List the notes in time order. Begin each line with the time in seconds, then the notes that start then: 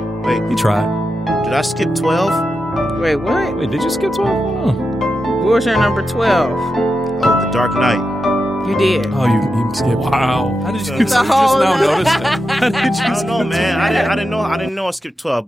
Already playing: A1 A2 C5 A5 C6
0.24 E3 A3 E4 B4 B5
0.76 E3 A3 E4 A4 E5 A5
1.27 B0 B1 G#4 E5 G#5
1.79 E3 D4 E4
2.03 B4 B5
2.27 E3 D4 E4 E5 B5 E6
2.72 A1
2.76 A0 D5 D6
3.27 A3 C4 E4 C5 A5 C6
3.78 A3 C4 E4 B4 B5
4.23 C2 A5
4.27 C1 A4 E5
4.78 A3 C4 E4
5.01 C5 C6
5.24 A3 C4 E4 A4 A5
5.75 F1 F2 C5 A5 C6
6.25 A3 C4 F4 B4 B5
6.74 A3 C4 F4 A4 F5 A5
7.23 G1 G2 E5 B5 E6
7.76 G3 B3 D4 D5 B5 D6
8.24 G3 B3 D4 D5 B5 D6
8.71 G#2 C6
8.75 G#1 C5
9.24 D3 B3 E4 B4 G#5 B5
9.77 A0 A1 C3 C4 E4 A4 E5 A5
10.30 G2 B5
10.35 G1 B4 G5
10.94 D3 G3 G4
11.50 D3 G3 G4 C5
12.00 C2
12.04 E5
12.18 G3
12.31 E3
12.44 G4
12.69 G3
12.80 E3 G5
12.94 G4
13.04 F5
13.16 G3
13.28 E3
13.40 G4
13.51 E2 E5
13.65 C4
13.75 E3 F5
13.87 G4 E5
14.00 D5
14.13 C4
14.27 E3
14.38 G4
14.48 E5
14.63 C4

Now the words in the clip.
Wait, he tried. did I skip 12? Wait, what? Wait, did you skip twelve? Hold on. What was your number twelve? Oh, The Dark Knight. You did. Oh, you you skipped. Wow. How did you? The you just now nother- notice it? How did you? I don't know, man. I didn't. I didn't know. I didn't know I skipped twelve.